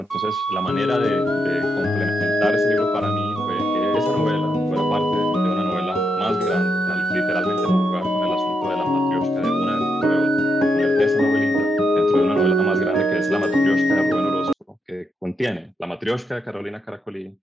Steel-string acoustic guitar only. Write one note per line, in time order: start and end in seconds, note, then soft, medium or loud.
0.68 1.85 C#3 medium
1.04 2.20 D#4 soft
1.27 2.77 E4 medium
1.62 3.92 G#4 soft
1.84 2.99 G#2 medium
2.21 3.37 D#4 medium
2.43 2.99 G#3 medium
2.78 2.99 E4 medium
3.00 5.35 G#2 medium
3.37 4.53 B3 soft
3.59 5.12 D#4 medium
3.94 4.05 G#4 medium
4.05 5.34 B4 soft
4.17 5.32 D#3 medium
4.54 5.35 B3 medium
4.75 5.32 G#3 medium
5.13 5.71 D#4 medium
5.34 6.52 F#3 medium
5.72 6.87 F#4 soft
5.95 6.29 A#4 medium
6.29 6.41 G#4 medium
6.41 7.45 A#4 soft
6.53 7.67 F#3 medium
6.88 7.66 F#4 soft
7.10 8.04 D#4 medium
7.46 7.58 G#4 medium
7.58 7.69 A#4 soft
7.68 10.00 F#3 medium
8.05 9.21 D#4 medium
8.28 9.79 F#4 medium
8.64 10.41 C#5 soft
8.86 10.00 C#3 medium
9.21 10.05 D#4 soft
9.43 9.99 A#3 soft
9.80 10.00 F#4 soft
10.02 11.20 C#3 medium
10.38 11.57 D#4 soft
10.61 10.97 G#4 medium
10.99 12.15 G#4 medium
11.21 12.37 G#2 medium
11.58 12.74 D#4 medium
11.79 12.34 G#3 medium
12.16 12.38 G#4 soft
12.37 14.53 F#3 medium
12.74 13.88 D#4 medium
12.96 13.31 A#4 medium
13.31 13.43 G#4 medium
13.43 14.47 A#4 soft
13.53 14.53 C#3 medium
13.89 14.53 D#4 medium
14.12 14.53 C#4 medium
14.48 14.53 A#4 medium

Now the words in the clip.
Entonces, la manera de, de complementar ese libro para mí fue que esa novela fuera parte de una novela más grande, o sea, literalmente jugar con el asunto de la matrioshka de una dentro de otra y poner esa novelita dentro de una novela más grande que es La matrioshka de Rubén Orozco, que contiene La matrioshka de Carolina Caracolí